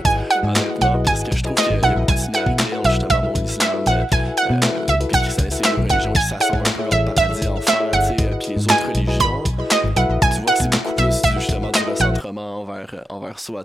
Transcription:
<<
  \new Staff \with { instrumentName = "Synth pluck" } { \time 4/4 \key b \mixolydian \tempo 4 = 118 gis''8 fis''4 fis''8 gis''4 dis''8 fis''8 | gis''8 fis''4 e''8 e''4 e''8 fis''8 | gis''8 fis''4 e''8 fis''4 e''8 fis''8 | gis''8 fis''4 e''8 e''4 e''8 fis''8~ |
fis''4 gis''4 b''4 dis''8 fis''8 | gis''8 fis''4 e''8 e''4 dis''8 fis''8 | }
  \new Staff \with { instrumentName = "Tine electric piano" } { \time 4/4 \key b \mixolydian <e' fis' gis' b' dis''>8. r16 <e' fis' gis' b' dis''>8 r16 <e' fis' gis' b' dis''>8. r16 <e' fis' gis' b' dis''>8 r16 <e' fis' a' b' e''>8~ | <e' fis' a' b' e''>16 r16 <e' fis' a' b' e''>8 r16 <e' fis' a' b' fis''>8. r16 <e' fis' a' b' e''>8. r16 <e' fis' a' b' e''>8 r16 | <e' fis' a' b' e''>8. r16 <e' fis' a' b' e''>8 r16 <e' fis' a' b' e''>8. r16 <e' fis' a' b' e''>8 r16 <e' fis' a' b' e''>8 | r8 <e' gis' a' cis'' e''>8 r16 <e' gis' a' cis'' e''>8. r16 <e' gis' a' cis'' e''>8. r16 <e' gis' a' cis'' e''>8 r16 |
<e' fis' gis' b' dis''>8. r16 <e' fis' gis' b' dis''>8 r16 <e' fis' gis' b' dis''>8. r16 <e' fis' gis' b' dis''>8 r16 <e' fis' a' b' e''>8~ | <e' fis' a' b' e''>16 r16 <e' fis' a' b' e''>8 r16 <e' fis' a' b' e''>8. r16 <e' fis' a' b' fis''>8. r16 <e' fis' a' b' e''>8 r16 | }
  \new Staff \with { instrumentName = "Fingered electric bass" } { \clef bass \time 4/4 \key b \mixolydian gis,,8 r16 gis,8 r16 b,,8 gis,,8 b,,8 r16 gis,,16 b,,16 ais,,16 | b,,8 r16 b,8 r16 b,,8 b,,8 a,,8 r8 ais,,8 | b,,8 r16 b,8 r16 cis,8 b,,8 cis,8 r16 b,,16 g,,16 gis,,16 | a,,8 r16 a,8 r16 a,,8 a,,8 gis,,8 r8 g,,8 |
gis,,8 r16 gis,8 r16 b,,8 gis,,8 b,,8 r16 gis,,16 b,,16 ais,,16 | b,,8 r16 b,8 r16 b,,8 b,,8 a,,8 r8 ais,,8 | }
  \new DrumStaff \with { instrumentName = "Drums" } \drummode { \time 4/4 <hh bd>8 hh8 <hc hh sn>8 hh8 <hh bd>8 <hh bd>8 <hc hh sn>8 hh8 | <hh bd>8 hh16 bd16 <hc hh sn>8 hh8 <hh bd>8 <hh bd>8 <hc hh sn>8 hh8 | <hh bd>8 hh8 <hc hh sn>8 hh16 hh16 <hh bd>8 <hh bd>16 hh16 <hc hh sn>8 <hh bd>8 | <hh bd>8 hh16 bd16 <hc hh sn>8 hh8 <hh bd>8 <hh bd>8 <hc hh sn>8 hh8 |
<hh bd>8 hh8 <hc hh sn>8 hh8 <hh bd>8 <hh bd>8 <hc hh sn>8 hh8 | <hh bd>8 hh16 bd16 <hc hh sn>8 hh8 <hh bd>8 <hh bd>8 <hc hh sn>8 hh8 | }
>>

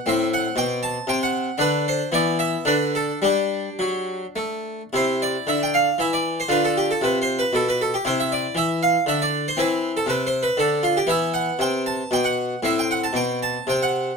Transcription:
<<
  \new Staff \with { instrumentName = "Harpsichord" } { \time 3/4 \key g \major \tempo 4 = 116 << { e''8 fis''8 g''8 a''8 g''16 fis''8. | b'8 c''8 d''8 e''8 b'8 a'8 | g'2 r4 | \key c \major c''8 d''8 e''16 g''16 f''8 e''16 d''8 c''16 |
b'16 a'16 g'16 a'16 \tuplet 3/2 { b'8 c''8 b'8 } a'16 b'16 a'16 g'16 | c''16 e''16 d''8 e''8 f''8 e''16 d''8 c''16 | b'8. a'16 \tuplet 3/2 { b'8 c''8 b'8 } a'8 f'16 g'16 | \key e \minor e''8 fis''8 g''8 a''8 g''16 fis''8. |
e''16 g''16 fis''16 a''16 g''8 a''8 g''16 fis''8. | } \\ { c'2. | d'4 b4 d'4 | d'2. | e'2. |
f'2. | e'2. | c'2. | b2. |
c'2. | } >> }
  \new Staff \with { instrumentName = "Harpsichord" } { \clef bass \time 3/4 \key g \major a,4 b,4 c4 | d4 e4 d4 | g4 fis4 a4 | \key c \major c4 d4 e4 |
d4 c4 b,4 | c4 e4 d4 | e4 c4 d4 | \key e \minor e4 c4 b,4 |
a,4 b,4 c4 | }
>>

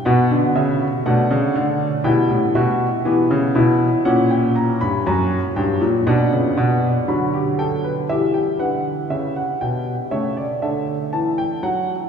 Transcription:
<<
  \new Staff \with { instrumentName = "Grand piano" } { \time 4/4 \key e \minor \tempo 4 = 60 << { fis''8 e''8 fis''4 g''8 e''4. | fis''16 g''16 ais''16 b''16 ais''8 g''8 fis''4 b''8 g''8 | e''16 g''16 fis''8 e''16 fis''16 g''8 e''16 d''16 e''8 a''16 g''16 fis''8 | } \\ { fis'4 d'4 e'8 fis'8 g'8 e'8~ | e'4 fis'4 d'4 fis'16 g'16 a'16 b'16 | g'8 b'4. cis''8 a'4. | } >> }
  \new Staff \with { instrumentName = "Grand piano" } { \clef bass \time 4/4 \key e \minor << { b4 a4 g4 b4 | cis'2 b4 fis4 | g2 a2 | } \\ { b,16 d16 cis8 b,16 cis16 d8 b,16 a,16 b,8 e16 cis16 b,8 | ais,8. g,16 fis,8 g,16 ais,16 b,16 cis16 b,8 d4 | e8 d8 cis8 b,8 cis8 d8 e8 fis8 | } >> }
>>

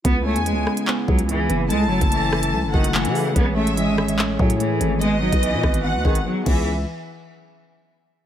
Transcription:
<<
  \new Staff \with { instrumentName = "Violin section" } { \time 4/4 \key cis \minor \tempo 4 = 145 r8 gis''4. r2 | a''2~ a''8 fis''4. | r8 e''4. r2 | dis''2 fis''4 r8 e''8 |
r1 | }
  \new Staff \with { instrumentName = "Woodwind section" } { \time 4/4 \key cis \minor <cis b e'>1 | <fis a'>1 | <cis' gis' cis''>1 | <gis fis' b'>2.~ <gis fis' b'>8 <cis b e'>8 |
r1 | }
  \new Staff \with { instrumentName = "Synth keys" } { \time 4/4 \key cis \minor b8 cis'8 b4 b8 gis'8 b8 b'8 | a8 cis'8 a4 a8 fis'8 a8 a'8 | gis8 cis'8 e4 a8 gis'8 a8 a'8 | b8 dis'8 b4 b8 gis'8 b8 <b cis' e' gis'>8 |
r1 | }
  \new Staff \with { instrumentName = "Cello" } { \clef bass \time 4/4 \key cis \minor b8 a8 gis4 r8 fis8 e4 | gis8 fis8 e4 r8 dis8 e4 | b8 a8 gis4 r8 fis8 e4 | gis8 fis8 e4 r8 dis8 fis8 e8 |
r1 | }
  \new Staff \with { instrumentName = "808-style bass" } { \clef bass \time 4/4 \key cis \minor cis,8. e,16. cis,16. r4 cis,4 fis,,8 | cis,16. fis,,16. fis,,4~ fis,,16 cis,16 fis,,16 fis,,8. cis8. | a,,4~ a,,16 gis,,8~ gis,,32 a,,8~ a,,32 a,4 gis,,8~ | gis,,8. b,,8 b,16 gis,,8. dis,16 gis,,8 r8 cis,8~ |
cis,8 r2. r8 | }
  \new DrumStaff \with { instrumentName = "Drums" } \drummode { \time 4/4 <hh bd>8. hh16 hh8 ss16 hh16 hc8 bd16 hh16 hh8 hh8 | hh8. <hh bd>16 hh8 ss16 hh16 r8 bd16 hh16 hc16 hh16 hho8 | <hh bd>8. hh16 hh8 ss16 hh16 hc8 bd16 hh16 hh8 hh8 | hh8. <hh bd>16 hh8 <bd ss>16 hh16 r8 bd16 hh16 r8 <cymc bd>8 |
r4 r4 r4 r4 | }
>>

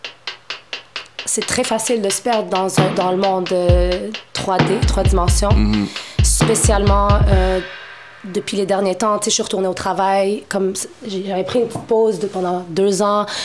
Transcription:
\new DrumStaff \with { instrumentName = "Drums" } \drummode { \time 4/4 \tempo 4 = 132 hh8 hh8 hh8 hh8 hh8 hh8 hh8 hh8 | hh8 hh8 hh8 hh8 <hc hh sn>8 hh8 hh8 hh8 | <hh bd>8 hh8 hh8 hh8 <hc hh sn>8 <hh bd>8 <hh bd>8 <hh bd>8 | <hh bd>8 hh8 hh8 <hh bd>8 <hc hh sn>8 <hh bd>8 <hh bd>8 <hh bd>16 bd16 |
<cymc bd>4 r4 r4 r4 | r4 r4 r4 r4 | }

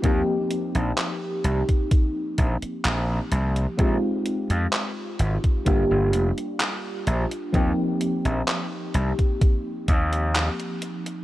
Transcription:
<<
  \new Staff \with { instrumentName = "FM electric piano" } { \time 4/4 \key ees \major \tempo 4 = 64 <f bes c' ees' g'>1 | <aes c' ees' f' g'>2 <g bes d' f' g'>2 | <f bes c' ees' g'>1 | }
  \new Staff \with { instrumentName = "Slap bass" } { \clef bass \time 4/4 \key ees \major ees,16 r8 bes,,16 r8 c,16 r8. bes,,16 r16 bes,,16 r16 c,16 r16 | bes,,16 r8 f,16 r8 aes,,16 r16 g,,16 g,,16 f,,16 r8. bes,,16 r16 | ees,16 r8 bes,,16 r8 c,16 r8. ees,8. r8. | }
  \new DrumStaff \with { instrumentName = "Drums" } \drummode { \time 4/4 <hh bd>8 hh16 hh16 <hc hh>8 hh16 <hh bd>16 <hh bd>8 <hh bd>16 hh16 <hc hh>8 hh16 hh16 | <hh bd>8 hh16 hh16 <hc hh>8 hh16 <hh bd>16 <hh bd>8 hh16 hh16 <hc hh>8 hh16 hh16 | <hh bd>8 hh16 hh16 <hc hh>8 hh16 <hh bd>16 <hh bd>8 <hh bd>16 hh16 <hc hh>16 hh16 hh16 hh16 | }
>>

